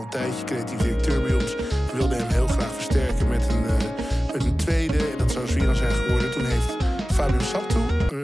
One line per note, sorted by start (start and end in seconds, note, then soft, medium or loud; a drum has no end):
0.00 0.20 G#2 medium
0.00 0.20 F#3 medium
0.00 0.20 A#3 medium
0.00 0.21 C#4 medium
0.00 0.51 C#4 loud
0.00 0.21 D#4 medium
0.00 0.82 A#5 medium
0.09 0.19 G#5 medium
0.20 0.58 G#2 loud
0.20 0.59 F#3 medium
0.20 0.59 A#3 medium
0.20 0.59 C#4 medium
0.20 0.59 D#4 loud
0.20 0.48 F#5 medium
0.51 0.79 F5 medium
0.80 1.21 A#1 loud
0.80 0.95 G#3 medium
0.80 1.02 G#3 medium
0.80 1.02 C4 medium
0.80 1.02 C#4 medium
0.80 1.03 D#4 medium
0.80 1.73 A#4 loud
0.80 kick loud
0.80 closed hi-hat medium
0.99 closed hi-hat medium
1.10 1.26 G#3 medium
1.10 1.88 G#3 medium
1.10 1.88 C4 medium
1.10 1.88 C#4 medium
1.10 1.88 D#4 medium
1.10 closed hi-hat medium
1.10 tambourine medium
1.29 muted clean electric guitar stroke soft
1.29 kick loud
1.29 closed hi-hat medium
1.40 snare loud
1.40 closed hi-hat medium
1.40 tambourine medium
1.59 1.64 C#2 medium
1.59 1.68 A#3 medium
1.59 closed hi-hat soft
1.70 1.87 C#2 medium
1.70 2.03 G#4 loud
1.70 muted clean electric guitar stroke soft
1.70 open hi-hat medium
1.70 tambourine medium
1.89 1.98 D#4 medium
1.89 closed hi-hat soft
2.00 2.16 C#4 medium
2.00 2.33 F4 loud
2.00 kick loud
2.00 closed hi-hat medium
2.00 tambourine medium
2.20 snare medium
2.20 closed hi-hat medium
2.30 2.56 G#1 medium
2.30 2.93 D#4 loud
2.30 muted clean electric guitar stroke soft
2.30 kick loud
2.30 closed hi-hat medium
2.30 tambourine medium
2.50 2.58 C#4 medium
2.50 kick medium
2.50 closed hi-hat medium
2.60 2.99 G#3 medium
2.60 2.99 C4 medium
2.60 2.99 C#4 medium
2.60 3.00 D#4 medium
2.60 muted clean electric guitar stroke soft
2.60 snare loud
2.60 closed hi-hat medium
2.60 tambourine medium
2.80 closed hi-hat medium
2.90 3.07 C#2 loud
2.90 3.06 A#3 medium
2.90 5.31 C#4 loud
2.90 kick loud
2.90 open hi-hat medium
2.90 tambourine medium
3.09 3.19 F1 medium
3.09 3.18 A#3 medium
3.09 closed hi-hat medium
3.20 3.61 A#1 loud
3.20 3.42 G#3 medium
3.20 3.36 G#3 medium
3.20 3.42 C4 medium
3.20 3.42 C#4 medium
3.20 3.42 D#4 medium
3.20 kick loud
3.20 closed hi-hat medium
3.40 closed hi-hat medium
3.50 3.65 G#3 medium
3.50 4.28 G#3 medium
3.50 4.28 C#4 medium
3.50 4.28 D#4 medium
3.50 4.28 C5 medium
3.50 closed hi-hat medium
3.50 tambourine medium
3.69 muted clean electric guitar stroke medium
3.69 kick loud
3.69 closed hi-hat medium
3.80 snare loud
3.80 closed hi-hat medium
3.80 tambourine medium
3.99 4.04 A#1 soft
3.99 4.08 A#3 medium
3.99 closed hi-hat medium
4.10 4.26 A#1 medium
4.10 muted clean electric guitar stroke soft
4.10 open hi-hat medium
4.10 tambourine medium
4.29 4.38 D#4 medium
4.29 closed hi-hat medium
4.40 4.66 D#2 loud
4.40 4.56 C#4 medium
4.40 kick loud
4.40 closed hi-hat medium
4.40 tambourine medium
4.59 snare medium
4.59 closed hi-hat medium
4.70 muted clean electric guitar stroke soft
4.70 kick loud
4.70 closed hi-hat medium
4.70 tambourine medium
4.89 4.99 D#2 medium
4.89 4.98 C#4 medium
4.89 kick loud
4.89 closed hi-hat medium
5.00 5.38 G#3 loud
5.00 5.39 C#4 loud
5.00 5.39 D#4 loud
5.00 5.39 C5 medium
5.00 muted clean electric guitar stroke soft
5.00 snare loud
5.00 closed hi-hat medium
5.00 tambourine medium
5.19 5.29 A#2 loud
5.19 kick loud
5.19 closed hi-hat medium
5.30 5.46 A#3 medium
5.30 open hi-hat medium
5.30 tambourine medium
5.49 5.59 D#2 medium
5.49 5.58 A#3 medium
5.49 closed hi-hat medium
5.60 6.01 G#1 loud
5.60 5.81 F#3 medium
5.60 5.75 G#3 medium
5.60 5.81 A#3 medium
5.60 5.82 C4 medium
5.60 5.82 D#4 medium
5.60 6.53 A#4 loud
5.60 kick loud
5.60 closed hi-hat medium
5.79 closed hi-hat medium
5.90 6.67 F#3 medium
5.90 6.06 G#3 medium
5.90 6.67 A#3 medium
5.90 6.67 C4 medium
5.90 6.68 D#4 medium
5.90 closed hi-hat medium
5.90 tambourine medium
6.09 muted clean electric guitar stroke soft
6.09 kick loud
6.09 closed hi-hat medium
6.20 snare loud
6.20 closed hi-hat medium
6.20 tambourine medium
6.40 6.44 A#1 medium
6.40 6.48 A#3 medium
6.40 closed hi-hat soft
6.50 6.67 A#1 loud
6.50 6.84 G#4 loud
6.50 muted clean electric guitar stroke soft
6.50 open hi-hat medium
6.50 tambourine medium
6.69 6.78 D#4 medium
6.69 closed hi-hat soft
6.80 6.96 C4 medium
6.80 7.03 F4 loud
6.80 kick loud
6.80 closed hi-hat medium
6.80 tambourine medium
6.99 7.13 D#4 medium
6.99 snare medium
6.99 closed hi-hat medium
7.10 7.35 F#1 loud
7.10 7.43 F#4 loud
7.10 muted clean electric guitar stroke soft
7.10 kick loud
7.10 closed hi-hat medium
7.10 tambourine medium
7.29 7.38 C4 medium
7.29 kick medium
7.29 closed hi-hat medium
7.40 7.79 F#3 medium
7.40 7.79 A#3 medium
7.40 7.79 C4 medium
7.40 7.80 F#4 medium
7.40 7.92 G#4 loud
7.40 muted clean electric guitar stroke soft
7.40 snare loud
7.40 closed hi-hat medium
7.40 tambourine medium
7.60 closed hi-hat medium
7.70 7.86 A#1 medium
7.70 7.85 A#3 medium
7.70 kick loud
7.70 open hi-hat medium
7.70 tambourine medium
7.89 7.99 D#2 loud
7.89 7.98 A#3 medium
7.89 8.09 A#4 loud
7.89 closed hi-hat medium
8.00 8.09 G#1 medium
8.00 8.09 F#3 medium
8.00 8.09 G#3 medium
8.00 8.09 A#3 medium
8.00 8.09 C4 medium
8.00 8.09 D#4 medium
8.00 kick loud
8.00 closed hi-hat medium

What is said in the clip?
een tijdje creatief directeur bij ons. We wilden hem heel graag versterken met een, uh, met een tweede. En dat zou weer dan zijn geworden. Toen heeft Fabian Saptu,